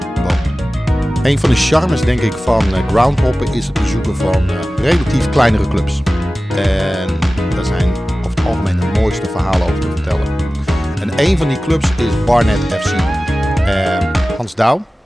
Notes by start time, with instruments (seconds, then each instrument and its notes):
Already playing: analog polysynth A#3 D#4 F4 G#4
0.01 analog polysynth F5 G#5, closed hi-hat, muted conga, high conga
0.16 slap bass A#1, analog polysynth C#5 F5, closed hi-hat
0.30 kick, snare, clap, closed hi-hat, muted conga
0.45 slap bass C#2, analog polysynth D#5, closed hi-hat, high conga
0.58 slap bass A#1, analog polysynth A#4 C#5, closed hi-hat, muted conga, high conga, low conga
0.73 slap bass A1, analog polysynth D#5, closed hi-hat
0.87 slap bass G#1, analog polysynth B3 D#4 F#4 A#4, kick, closed hi-hat
1.02 closed hi-hat
1.16 slap bass G#1, closed hi-hat, muted conga, high conga
1.31 closed hi-hat
1.45 slap bass B1, analog polysynth B3 D#4 F#4 A#4, kick, snare, clap, closed hi-hat
1.59 closed hi-hat, high conga
1.74 slap bass D#2, closed hi-hat
1.89 analog polysynth B3 D#4 F#4 B4, closed hi-hat, low conga
2.02 slap bass G#2, kick, closed hi-hat, low conga
2.18 analog polysynth B3 D#4 F#4 A#4, closed hi-hat
2.31 closed hi-hat, high conga
2.47 slap bass A#1, closed hi-hat
2.60 kick, snare, clap, closed hi-hat, muted conga
2.75 slap bass B1, analog polysynth B3 D#4 F#4 A#4, closed hi-hat, high conga
2.89 slap bass G#1, open hi-hat, muted conga, high conga, low conga
3.05 slap bass G1, closed hi-hat
3.18 slap bass F#1, analog polysynth C#4 D#4 G#4 A#4, kick, closed hi-hat, muted conga
3.33 closed hi-hat
3.47 slap bass F#1, closed hi-hat, muted conga, high conga
3.62 closed hi-hat
3.75 slap bass A#1, analog polysynth C#4 D#4 G#4 A#4, kick, snare, clap, closed hi-hat
3.90 closed hi-hat, high conga
4.04 slap bass C#2, closed hi-hat, muted conga
4.19 analog polysynth C#4 D#4 G#4 C#5, closed hi-hat, low conga
4.33 slap bass F#2, kick, closed hi-hat, muted conga, low conga
4.48 analog polysynth C#4 D#4 G#4 C#5, closed hi-hat
4.62 closed hi-hat, muted conga, high conga
4.78 slap bass F#1, closed hi-hat
4.91 kick, snare, clap, closed hi-hat, muted conga
5.06 slap bass G#1, analog polysynth C#4 D#4 G#4 A#4, closed hi-hat, high conga
5.20 slap bass C#2, analog polysynth D#4 F4 G#4 B4, closed hi-hat, muted conga, high conga, low conga
5.35 slap bass D2, closed hi-hat
5.49 slap bass C#2, kick, closed hi-hat, muted conga
5.64 closed hi-hat
5.77 slap bass C#2, closed hi-hat, muted conga, high conga
5.93 closed hi-hat
6.06 slap bass F2, analog polysynth D#4 F4 G#4 B4, kick, snare, clap, closed hi-hat
6.21 closed hi-hat, high conga
6.35 slap bass G#2, closed hi-hat
6.50 analog polysynth D#4 F4 G#4 B4, closed hi-hat, low conga
6.64 slap bass C#3, kick, closed hi-hat, muted conga, low conga
6.79 analog polysynth D#4 F4 G#4 B4, closed hi-hat
6.93 closed hi-hat, muted conga, high conga
7.08 slap bass D#2, closed hi-hat
7.22 kick, snare, clap, closed hi-hat, muted conga
7.37 slap bass F2, analog polysynth D#4 F4 G#4 B4, closed hi-hat, high conga
7.51 slap bass A#1, analog polysynth D#4 F4 G#4 A#4, closed hi-hat, high conga, low conga
7.66 slap bass B1, closed hi-hat
7.80 slap bass A#1, kick, closed hi-hat
7.95 closed hi-hat
8.08 slap bass A#1, closed hi-hat, muted conga, high conga
8.24 closed hi-hat
8.38 slap bass D#2, analog polysynth D#4 F4 G#4 A#4, kick, snare, clap, closed hi-hat, muted conga
8.52 closed hi-hat, high conga
8.66 slap bass F2, closed hi-hat, muted conga
8.81 analog polysynth D#4 F4 G#4 A#4, closed hi-hat, low conga
8.95 slap bass A#2, kick, closed hi-hat, low conga
9.10 analog polysynth D#4 F4 G#4 A#4, closed hi-hat
9.24 closed hi-hat, high conga
9.39 slap bass A#1, closed hi-hat
9.53 kick, snare, clap, closed hi-hat
9.68 slap bass C#2, analog polysynth D#4 F4 G#4 A#4, closed hi-hat, high conga
9.81 slap bass D#2, closed hi-hat, high conga, low conga
9.97 slap bass D2, closed hi-hat
10.10 slap bass C#2, analog polysynth D#4 F#4 G#4 B4, kick, closed hi-hat, muted conga
10.26 closed hi-hat
10.39 slap bass C#2, closed hi-hat, muted conga, high conga
10.55 closed hi-hat
10.67 slap bass D#2, analog polysynth D#4 F#4 G#4 C#5, kick, snare, clap, closed hi-hat
10.83 closed hi-hat, high conga
10.97 slap bass F#2, closed hi-hat, muted conga
11.12 analog polysynth D#4 F#4 G#4 B4, closed hi-hat, low conga
11.25 slap bass C#3, kick, closed hi-hat, low conga
11.40 analog polysynth D#4 F#4 G#4 B4, closed hi-hat
11.55 closed hi-hat, high conga
11.70 slap bass C#2, closed hi-hat
11.84 kick, snare, clap, closed hi-hat, muted conga
11.98 slap bass D#2, analog polysynth D#4 F#4 G#4 B4, closed hi-hat, high conga
12.12 slap bass G#1, open hi-hat, muted conga, high conga, low conga
12.27 slap bass G1, closed hi-hat
12.41 slap bass F#1, analog polysynth C#4 D#4 G#4 A#4, kick, closed hi-hat, crash, muted conga
12.56 closed hi-hat
12.70 analog synth lead D#5, closed hi-hat, muted conga, high conga
12.85 slap bass F#2, analog polysynth C#4 D#4 G#4 A#4, analog synth lead F#5, closed hi-hat
12.99 slap bass D#2, analog synth lead G#5, kick, snare, clap, closed hi-hat, muted conga
13.13 closed hi-hat, high conga
13.27 slap bass C#2, analog polysynth C#4 D#4 G#4 A#4, closed hi-hat, muted conga
13.43 closed hi-hat, low conga
13.56 slap bass F#2, analog synth lead F5, kick, closed hi-hat, low conga
13.72 closed hi-hat
13.85 analog polysynth C#4 D#4 G#4 A#4, closed hi-hat, muted conga, high conga
14.01 slap bass D#2, closed hi-hat
14.15 analog synth lead D#5, kick, snare, clap, closed hi-hat
14.29 analog polysynth C#4 D#4 G#4 A#4, closed hi-hat, high conga